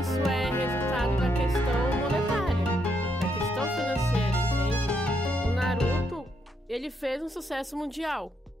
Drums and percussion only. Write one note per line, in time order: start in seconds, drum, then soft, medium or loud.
0.07 high conga soft
0.25 high conga loud
0.25 low agogo medium
0.25 claves medium
0.43 high conga soft
0.43 low agogo medium
0.62 high conga soft
0.80 high conga soft
0.80 low agogo medium
0.99 high conga soft
0.99 low agogo loud
0.99 claves medium
1.18 high conga medium
1.36 high conga soft
1.36 high timbale loud
1.36 low agogo loud
1.36 claves medium
1.55 high conga soft
1.73 high conga medium
1.73 low agogo medium
1.92 high conga soft
1.92 low agogo medium
2.10 high conga soft
2.10 low conga medium
2.10 low timbale medium
2.10 low agogo loud
2.10 claves medium
2.29 high conga soft
2.29 low conga medium
2.29 low timbale loud
2.29 low agogo medium
2.47 high conga soft
2.47 low timbale medium
2.66 high conga medium
2.66 low timbale medium
2.66 low agogo loud
2.66 claves medium
2.84 high conga soft
2.84 low agogo medium
3.03 high conga soft
3.21 high conga loud
3.21 low agogo loud
3.21 claves medium
3.40 high conga soft
3.40 low agogo medium
3.59 high conga soft
3.77 high conga soft
3.77 low agogo medium
3.95 high conga soft
3.95 low timbale medium
3.95 low agogo loud
3.95 claves medium
4.14 high conga medium
4.32 high conga soft
4.32 low agogo loud
4.32 claves medium
4.51 high conga soft
4.70 high conga medium
4.70 low agogo medium
4.88 high conga soft
4.88 low agogo medium
5.06 high conga soft
5.06 low conga medium
5.06 low agogo loud
5.06 claves medium
5.25 high conga soft
5.25 low agogo medium
5.43 high conga soft
5.43 low timbale medium
5.62 high conga medium
5.62 low agogo loud
5.62 claves medium
5.80 low conga loud
5.80 low timbale loud
5.80 claves medium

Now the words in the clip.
isso é resultado da questão monetária, da questão financeira, entende? O Naruto, ele fez um sucesso mundial.